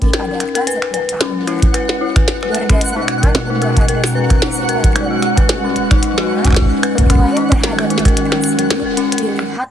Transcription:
Already playing: synth bell C#4 D#4 A#4
0.02 synth bell C#4, kick, closed hi-hat
0.13 synth bell A#4, finger snap, snare, closed hi-hat
0.28 synth bell A#4
0.40 finger snap, closed hi-hat
0.55 synth bell A#4, closed hi-hat
0.67 ambient pad G#3, synth bell B4, synth texture F#5, closed hi-hat
0.82 finger snap
0.94 ambient pad F#4, synth bell B4, closed hi-hat
1.09 closed hi-hat
1.21 synth bell C#4, finger snap, snare, closed hi-hat
1.44 ambient pad C#4, synth bell E4, finger snap, closed hi-hat
1.62 ambient pad B4, kick, closed hi-hat
1.74 synth bell B4, finger snap, closed hi-hat
1.89 snare
2.01 synth bell E4
2.16 synth bell B4, finger snap, kick, closed hi-hat
2.28 snare, closed hi-hat
2.43 synth bell B4, finger snap
2.55 closed hi-hat
2.69 synth bell C#4, finger snap, kick, closed hi-hat
2.81 ambient pad B2, closed hi-hat
2.96 synth bell D#4
3.08 finger snap, closed hi-hat
3.23 synth bell A#4, kick, closed hi-hat
3.35 finger snap, snare, closed hi-hat, percussion blips
3.50 synth bell D#4
3.62 synth bell A#4, closed hi-hat
3.77 ambient pad A#5, kick, closed hi-hat
3.88 synth bell A#4, closed hi-hat
4.04 finger snap, snare
4.15 synth bell B4
4.30 finger snap, kick, closed hi-hat
4.42 synth bell D#4, snare, closed hi-hat
4.69 synth bell A#4, closed hi-hat
4.84 kick, closed hi-hat
4.96 synth bell D#4, finger snap, closed hi-hat
5.11 synth bell F#4
5.22 finger snap, closed hi-hat
5.37 synth bell B4, kick, closed hi-hat
5.49 finger snap, snare, closed hi-hat
5.64 synth bell C#4
5.71 ambient pad B4
5.76 closed hi-hat
5.91 synth bell D#4, finger snap, kick, closed hi-hat
6.03 closed hi-hat
6.18 synth bell F#4, finger snap, snare
6.45 synth bell D#4, finger snap, kick, closed hi-hat
6.47 finger snap, kick
6.50 finger snap, kick
6.52 finger snap
6.54 synth bell F#4, finger snap, kick, snare, closed hi-hat
6.61 kick
6.65 kick
6.83 synth bell B4, finger snap, closed hi-hat
6.98 kick, closed hi-hat
7.01 kick
7.06 kick
7.10 ambient pad D#3, synth bell C#4, finger snap, kick, closed hi-hat
7.15 kick
7.19 kick
7.37 synth bell D#4, closed hi-hat
7.52 kick, closed hi-hat, percussion blips
7.63 synth bell A#4, snare, closed hi-hat
7.79 finger snap
7.90 synth bell D#4, closed hi-hat
7.98 snare, closed hi-hat
8.05 synth bell A#4, ambient pad A#4, finger snap, kick, closed hi-hat
8.08 closed hi-hat
8.17 closed hi-hat
8.32 synth bell A#4, finger snap, snare
8.44 closed hi-hat
8.59 synth bell A#4, closed hi-hat
8.70 finger snap, snare, closed hi-hat
8.85 synth bell A#4
8.97 synth bell C#4, closed hi-hat
9.12 synth bell A#4, closed hi-hat
9.18 closed hi-hat
9.39 finger snap

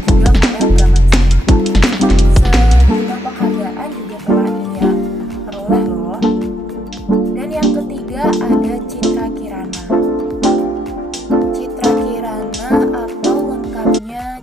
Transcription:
Already playing: synth stab A3 C4 D4 F4 A4
0.07 sub bass F1, synth stab G3 C4 D#4 F4 A4, kick, closed hi-hat
0.26 kick, closed hi-hat
0.35 sub bass F1, snare
0.43 snare, closed hi-hat
0.59 synth stab G3 C4 D#4 F4 A4, closed hi-hat
0.70 sub bass F1
0.78 closed hi-hat
0.96 closed hi-hat
1.13 snare, closed hi-hat
1.31 closed hi-hat
1.47 synth stab G3 C4 D#4 F4 A4, kick, closed hi-hat
1.66 closed hi-hat
1.75 sub bass F1, snare, closed hi-hat
1.84 snare, closed hi-hat
1.92 snare
2.00 synth stab G3 C4 D#4 F4 G4, closed hi-hat
2.10 sub bass F1, snare, closed hi-hat
2.19 closed hi-hat
2.36 kick, closed hi-hat
2.45 snare
2.54 sub bass A1, snare, closed hi-hat
2.71 sub bass C2, closed hi-hat
2.80 closed hi-hat
2.88 synth stab G3 A#3 D4 F4 A4
3.40 synth stab G3 A#3 D4 F4 A4, open hi-hat
4.12 open hi-hat
4.28 synth stab G3 A#3 D4 F4 A4
4.81 synth stab G3 A#3 D4 F4 G4, open hi-hat
5.52 open hi-hat
5.68 synth stab G3 A#3 D4 F4 A4
6.21 synth stab G3 A#3 D4 F4 A4, open hi-hat
6.93 open hi-hat
7.08 synth stab G3 A#3 D4 F4 A4
7.61 synth stab G3 A#3 D4 F4 G4, open hi-hat
8.23 synth stab G3 A#3 D4 F4 A4
8.33 open hi-hat
8.49 synth stab A3 C4 D4 F4 A4
9.02 synth stab A3 C4 D4 F4 A4, open hi-hat
9.73 open hi-hat
9.89 synth stab A3 C4 D4 F4 A4
10.42 synth stab A3 C4 D4 F4 G4, open hi-hat
11.14 open hi-hat
11.30 synth stab A3 C4 D4 F4 A4
11.82 synth stab A3 C4 D4 F4 A4, open hi-hat
12.54 open hi-hat
12.70 synth stab A3 C4 D4 F4 A4
13.23 synth stab A3 C4 D4 F4 G4, open hi-hat
13.85 synth stab A3 C4 D4 F4 A4
13.94 open hi-hat

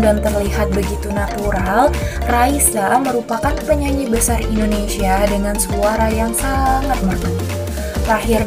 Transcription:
Already playing: fm bass C#2, analog synth pad C#3 C#4 E4
0.03 snare
0.46 fm bass C#2, closed hi-hat
0.74 closed hi-hat, struck metal, claves
0.94 analog synth pad B4
1.03 closed hi-hat
1.17 kick
1.31 closed hi-hat, struck metal
1.45 fm bass G#1, claves
1.59 fm bass G#1, kick, closed hi-hat, claves
1.87 fm bass C#2, closed hi-hat
2.02 fm bass G#1, kick, claves
2.16 fm bass C#2, closed hi-hat
2.30 snare
2.44 claves
2.58 claves
2.68 claves
2.72 closed hi-hat
2.77 claves
3.29 closed hi-hat
3.31 closed hi-hat
3.34 closed hi-hat
3.36 closed hi-hat
3.38 closed hi-hat
3.41 fm bass F#1, analog synth pad F#3, kick, closed hi-hat
3.57 closed hi-hat, struck metal
3.71 fm bass C#2
3.85 fm bass C#2, claves
3.93 closed hi-hat
4.14 fm bass F#1, closed hi-hat
4.28 fm bass C#2, kick
4.42 fm bass F#1, closed hi-hat, claves
4.56 snare
4.99 fm bass F#1
5.12 analog synth pad A#4, closed hi-hat
5.27 closed hi-hat, struck metal, claves
5.37 analog synth pad G#4
5.55 closed hi-hat
5.62 closed hi-hat
5.69 kick, closed hi-hat
5.77 closed hi-hat
5.84 closed hi-hat, struck metal
5.86 closed hi-hat, struck metal
5.88 closed hi-hat, struck metal
5.91 closed hi-hat, struck metal
5.93 closed hi-hat, struck metal
5.95 fm bass C#2, closed hi-hat, struck metal, claves
6.12 fm bass C#2, kick, closed hi-hat, claves
6.19 closed hi-hat
6.26 closed hi-hat
6.33 closed hi-hat
6.40 fm bass F#1, closed hi-hat
6.44 closed hi-hat
6.47 closed hi-hat
6.51 fm bass C#2, kick, closed hi-hat
6.54 closed hi-hat, claves
6.58 closed hi-hat
6.61 closed hi-hat
6.65 fm bass F#1, closed hi-hat
6.69 closed hi-hat
6.83 snare
6.97 claves
7.04 closed hi-hat
7.11 fm bass E1, kick, claves
7.18 closed hi-hat
7.25 fm bass F#2, struck metal
7.53 closed hi-hat
7.68 fm bass C#2
7.94 fm bass C#2, analog synth pad C#3, felt piano B4, kick, closed hi-hat
8.03 closed hi-hat
8.10 struck metal
8.24 fm bass G#1, claves
8.38 fm bass G#1, kick, closed hi-hat, claves

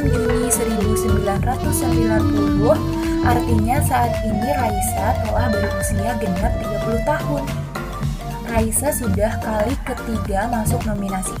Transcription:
0.02 dizi A4, taiko, taiko low-mid, taiko mid, taiko high
0.11 dizi B4
0.18 dizi A4
0.26 dizi B4, taiko rim, taiko high
0.33 dizi A4
0.41 dizi B4, taiko high
0.49 dizi A4
0.55 taiko high
0.81 dizi F#4, taiko low-mid, taiko mid, taiko high
0.96 taiko high
1.09 taiko, taiko low-mid, taiko mid, taiko high
1.35 taiko low-mid, taiko mid, taiko high
1.48 taiko high
1.57 dizi F#4
1.63 dizi E4, taiko low-mid, taiko mid, taiko high
1.89 taiko low-mid, taiko mid, taiko high
2.02 taiko high
2.15 dizi D4, taiko, taiko low-mid, taiko mid, taiko high
2.42 taiko high
2.56 taiko low-mid, taiko mid, taiko high
2.69 dizi E4, taiko high
2.96 taiko high
3.10 taiko high
3.23 taiko, taiko low-mid, taiko mid, taiko high
3.49 taiko low-mid, taiko mid, taiko high
3.63 taiko high
3.76 taiko low-mid, taiko mid, taiko high
4.03 dizi E5, taiko high
4.16 taiko high
4.30 dizi F#5, taiko, taiko low-mid, taiko high
4.57 taiko low-mid, taiko high
4.70 taiko low-mid, taiko high
4.83 dizi E5, taiko low-mid, taiko high
4.97 taiko low-mid
5.10 taiko low-mid, taiko high
5.23 taiko high
5.36 dizi D5, taiko, taiko low-mid, taiko high
5.62 taiko rim, taiko high
5.89 dizi D5, taiko low-mid, taiko high
6.16 taiko high
6.29 taiko high
6.42 dizi E5, taiko, taiko mid, taiko high
6.68 taiko mid, taiko high
6.82 taiko mid, taiko high
6.95 taiko mid, taiko high
7.10 taiko mid
7.21 taiko mid, taiko high
7.34 taiko high
7.48 taiko, taiko mid, taiko high
7.74 taiko rim, taiko high
8.01 taiko mid, taiko high
8.28 taiko high
8.41 taiko high
8.54 taiko, taiko low-mid, taiko high
8.81 taiko high
8.94 taiko high
9.07 taiko low-mid, taiko high
9.33 taiko high
9.47 taiko high
9.60 taiko rim, taiko, taiko high
9.86 taiko rim, taiko high
10.13 taiko low-mid, taiko high
10.39 taiko high
10.52 taiko high
10.65 taiko, taiko low-mid, taiko mid, taiko high

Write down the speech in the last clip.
Juni 1990, artinya saat ini Raisa telah berusia genap 30 tahun. Raisa sudah kali ketiga masuk nominasi